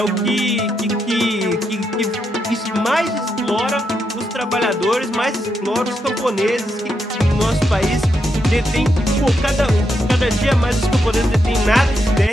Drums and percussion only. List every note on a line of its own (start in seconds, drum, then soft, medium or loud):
0.07 closed hi-hat soft
0.07 shaker medium
0.17 closed hi-hat medium
0.17 shaker soft
0.27 closed hi-hat soft
0.27 high bongo medium
0.38 closed hi-hat medium
0.38 shaker medium
0.48 closed hi-hat soft
0.48 shaker medium
0.58 closed hi-hat medium
0.58 shaker soft
0.69 closed hi-hat soft
0.78 closed hi-hat medium
0.78 high bongo soft
0.78 shaker medium
0.89 closed hi-hat soft
0.89 shaker soft
1.00 closed hi-hat medium
1.00 shaker soft
1.10 closed hi-hat soft
1.20 closed hi-hat medium
1.20 high bongo medium
1.20 shaker loud
1.30 closed hi-hat soft
1.30 shaker medium
1.41 closed hi-hat medium
1.41 shaker soft
1.52 closed hi-hat soft
1.61 closed hi-hat medium
1.61 high bongo soft
1.61 shaker loud
1.72 closed hi-hat soft
1.72 shaker soft
1.83 closed hi-hat medium
1.83 shaker soft
1.93 closed hi-hat soft
1.93 high bongo soft
2.03 closed hi-hat medium
2.03 shaker loud
2.14 closed hi-hat soft
2.14 shaker soft
2.24 closed hi-hat medium
2.24 shaker soft
2.34 closed hi-hat soft
2.34 high bongo medium
2.45 closed hi-hat medium
2.45 shaker medium
2.55 closed hi-hat soft
2.55 shaker soft
2.65 closed hi-hat medium
2.65 shaker soft
2.76 closed hi-hat soft
2.76 high bongo soft
2.86 closed hi-hat medium
2.86 shaker loud
2.96 closed hi-hat soft
2.96 shaker medium
3.05 closed hi-hat medium
3.05 high bongo soft
3.05 shaker soft
3.17 closed hi-hat soft
3.27 closed hi-hat medium
3.27 shaker medium
3.38 closed hi-hat soft
3.38 shaker medium
3.48 closed hi-hat medium
3.48 high bongo medium
3.48 shaker soft
3.58 closed hi-hat soft
3.69 closed hi-hat medium
3.69 shaker medium
3.79 closed hi-hat soft
3.79 shaker soft
3.89 closed hi-hat medium
3.89 high bongo soft
3.89 shaker soft
4.00 closed hi-hat soft
4.10 closed hi-hat loud
4.10 shaker medium
4.21 closed hi-hat soft
4.21 high bongo soft
4.21 shaker soft
4.31 closed hi-hat medium
4.31 shaker soft
4.41 closed hi-hat soft
4.52 closed hi-hat loud
4.52 shaker medium
4.62 closed hi-hat soft
4.62 high bongo medium
4.62 shaker soft
4.72 closed hi-hat medium
4.72 shaker soft
4.83 closed hi-hat soft
4.93 closed hi-hat loud
4.93 shaker medium
5.03 closed hi-hat soft
5.03 high bongo soft
5.03 shaker medium
5.13 closed hi-hat medium
5.13 shaker soft
5.24 closed hi-hat soft
5.34 closed hi-hat medium
5.34 high bongo soft
5.34 shaker medium
5.45 closed hi-hat soft
5.45 shaker soft
5.55 closed hi-hat medium
5.55 shaker soft
5.65 closed hi-hat soft
5.76 closed hi-hat loud
5.76 high bongo medium
5.76 shaker medium
5.86 closed hi-hat soft
5.86 shaker soft
5.96 closed hi-hat medium
5.96 shaker soft
6.07 closed hi-hat soft
6.17 closed hi-hat loud
6.17 high bongo soft
6.17 shaker medium
6.27 closed hi-hat soft
6.27 shaker medium
6.38 closed hi-hat medium
6.38 shaker soft
6.48 closed hi-hat soft
6.48 high bongo soft
6.58 closed hi-hat loud
6.58 shaker medium
6.68 closed hi-hat soft
6.68 shaker soft
6.79 closed hi-hat medium
6.79 shaker soft
6.89 closed hi-hat soft
6.89 high bongo medium
7.00 closed hi-hat medium
7.00 shaker medium
7.10 closed hi-hat soft
7.10 shaker medium
7.20 kick loud
7.20 closed hi-hat medium
7.20 ride medium
7.20 shaker soft
7.31 closed hi-hat soft
7.41 open hi-hat loud
7.41 high bongo soft
7.41 shaker loud
7.51 closed hi-hat soft
7.51 shaker medium
7.61 kick loud
7.61 snare loud
7.61 closed hi-hat medium
7.61 ride medium
7.61 shaker soft
7.72 closed hi-hat soft
7.83 snare medium
7.83 open hi-hat loud
7.83 high bongo medium
7.83 shaker loud
7.93 closed hi-hat soft
7.93 shaker medium
8.03 kick loud
8.03 closed hi-hat medium
8.03 ride medium
8.03 shaker soft
8.14 closed hi-hat soft
8.24 open hi-hat loud
8.24 high bongo soft
8.24 shaker medium
8.34 closed hi-hat soft
8.34 shaker medium
8.44 kick loud
8.44 snare loud
8.44 closed hi-hat medium
8.44 ride medium
8.44 shaker soft
8.55 closed hi-hat soft
8.55 high bongo soft
8.65 open hi-hat loud
8.65 shaker medium
8.75 closed hi-hat soft
8.75 shaker medium
8.86 kick loud
8.86 closed hi-hat medium
8.86 ride medium
8.86 shaker soft
8.96 closed hi-hat soft
8.96 high bongo medium
9.07 open hi-hat loud
9.07 shaker medium
9.17 closed hi-hat soft
9.17 shaker medium
9.27 kick loud
9.27 snare loud
9.27 closed hi-hat medium
9.27 ride medium
9.27 shaker soft
9.38 closed hi-hat soft
9.38 high bongo soft
9.48 open hi-hat loud
9.48 shaker loud
9.58 closed hi-hat soft
9.58 shaker medium
9.69 kick loud
9.69 open hi-hat medium
9.69 ride medium
9.69 high bongo soft
9.69 shaker soft
9.79 closed hi-hat soft
9.89 open hi-hat loud
9.89 shaker medium
10.00 closed hi-hat soft
10.00 shaker medium
10.10 kick loud
10.10 snare loud
10.10 closed hi-hat medium
10.10 ride medium
10.10 high bongo medium
10.10 shaker soft
10.20 closed hi-hat soft
10.31 open hi-hat loud
10.31 shaker medium
10.41 closed hi-hat soft
10.41 shaker medium
10.51 kick loud
10.51 closed hi-hat medium
10.51 ride medium
10.51 high bongo soft
10.51 shaker soft
10.62 closed hi-hat soft
10.72 open hi-hat loud
10.72 shaker loud
10.83 closed hi-hat soft
10.83 high bongo soft
10.83 shaker medium
10.92 kick loud
10.92 snare loud
10.92 closed hi-hat medium
10.92 ride medium
10.92 shaker soft
11.03 closed hi-hat soft
11.13 snare medium
11.13 open hi-hat loud
11.13 shaker loud
11.24 closed hi-hat soft
11.24 high bongo medium
11.24 shaker medium
11.34 kick loud
11.34 closed hi-hat medium
11.34 ride medium
11.34 shaker soft
11.45 closed hi-hat soft
11.55 open hi-hat loud
11.55 shaker loud
11.65 closed hi-hat soft
11.65 high bongo soft
11.65 shaker medium
11.76 kick loud
11.76 snare loud
11.76 closed hi-hat medium
11.76 ride medium
11.76 shaker soft
11.86 closed hi-hat soft
11.95 open hi-hat loud
11.95 high bongo soft
11.95 shaker medium
12.07 closed hi-hat soft
12.07 shaker medium
12.17 kick loud
12.17 closed hi-hat medium
12.17 ride medium
12.17 shaker soft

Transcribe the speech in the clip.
o que, que, que, que, que mais explora os trabalhadores, mais explora os camponeses que no nosso país detém pô, cada, cada dia mais os camponeses detêm nada de terra